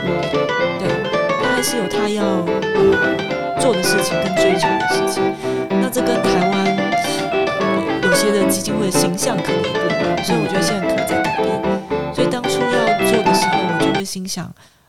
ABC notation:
X:1
M:4/4
L:1/8
Q:"Swing" 1/4=223
K:C
V:1 name="Steel-string acoustic guitar"
f e d B c E A c | d _d B _A4- A | z3 A G B e g | f3 c B c e f |
e g a ^f g4- | g2 z3 d e f | g f d f g f e d | ^c E G B c3 z |
z4 z E A c | d e f g ^g B d f | e f ^f a g4- | g2 z2 g B d f |
e g a ^f g B e g |]
V:2 name="Steel-string acoustic guitar"
[D,F,CDA] z [D,F,CDA] z [D,F,CDA] z [D,F,CDA] z | [B,,F,A,DA] z [B,,F,A,DA] z [E,B,D^G] z [E,B,DG] z | [E,G,CEA] z [E,G,CEA] z [E,G,CEA] z [E,G,CEA] z | [D,F,CDA] z [D,F,CDA] z [D,F,B,DG] z [D,F,B,DG] z |
[C,G,B,EG] z [C,G,B,EG] z [C,G,B,EG] z [C,G,B,EG] z | [C,G,B,EG] z [C,G,B,EG] z [C,G,B,EG] z [C,G,B,EG] z | [E,B,DG] z [E,B,DG] z [E,B,DG] z [E,B,DG] z | [E,G,^CEA] z [E,G,CEA] z [E,G,CEA] z [E,G,CEA] z |
[D,F,CDA] z [D,F,CDA] z [D,F,CDA] z [D,F,CDA] z | [B,,F,A,DA] z [B,,F,A,DA] z [E,B,D^G] z [E,B,DG] z | [E,G,CEA] z [E,G,CEA] z [E,G,CEA] z [E,G,CEA] z | [D,F,CDA] z [D,F,CDA] z [D,F,B,DG] z [D,F,B,DG] z |
[C,G,B,EG] z [C,G,B,EG] z [E,G,^CEA] z [E,G,CEA] z |]
V:3 name="Upright bass" clef=bass
D,,2 B,,,2 A,,,2 C,,2 | B,,,2 D,,2 E,,2 B,, z | A,,2 G,,2 F,,2 E,,2 | D,,2 F,,2 G,,2 D,,2 |
C,,2 A,,,2 B,,,2 D,,2 | C,,2 B,,,2 C,,2 D,,2 | E,,2 C,,2 D,,2 B,,,2 | A,,,2 ^C,,2 B,,,2 A,,,2 |
D,,2 B,,,2 A,,,2 C,,2 | B,,,2 D,,2 E,,2 ^G,,2 | A,,2 F,,2 E,,2 _E,, z | D,,2 C,,2 G,,,2 B,,,2 |
C,,2 B,,,2 A,,,2 ^C,,2 |]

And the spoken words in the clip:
嗯，对他还是有他要呃做的事情跟追求的事情。那这跟台湾呃有些的基金会的形象可能也不一样，所以我觉得现在可能在改变。所以当初要做的时候，我就会心想。